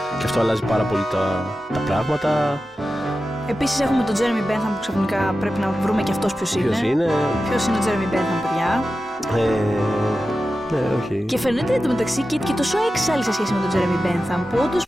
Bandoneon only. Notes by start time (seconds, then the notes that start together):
Already playing: F#4 A#4 D#5
0.54 C#5
0.65 D#4 F#4 B4
0.93 F#4 B4 D#5
1.47 E5
1.72 A4 C5 F#5
2.26 C4
2.53 B3
2.79 A3 B3 D4
3.20 A3 B3 E4
3.60 B3 D4 G4
4.14 A3 B3 F#4
4.54 A3 B3 E4
4.94 G3 D4
5.20 C4
5.47 E3 G3 C4
6.55 D4
6.82 C4
7.08 G3 C4 E4
7.47 C4 F#4
7.87 A4
8.15 C4 E4 A4
8.43 C4 E4 G4
8.81 C4 F#4
9.22 A3 C4 E4
9.50 D4
9.76 F#3 A3 D4
11.89 E4
12.16 F#4
12.43 B3 G4
12.70 F#4 A4
13.25 B3 E4 G4
13.76 B3 F#4
14.16 G4
14.30 F#4
14.55 G3 B3 E4
14.82 G4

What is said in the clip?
και αυτό αλλάζει πάρα πολύ τα, τα πράγματα. Επίσης έχουμε τον Τζέρεμι Μπένθαμ που ξαφνικά πρέπει να βρούμε και αυτός ποιος είναι. Ποιος είναι. Ποιος είναι ο Τζέρεμι Μπένθαμ, παιδιά; Ε, ναι, όχι. Και φαίνεται εντωμεταξύ και, και τόσο έξαλλη σε σχέση με τον Τζέρεμι Μπένθαμ που όντως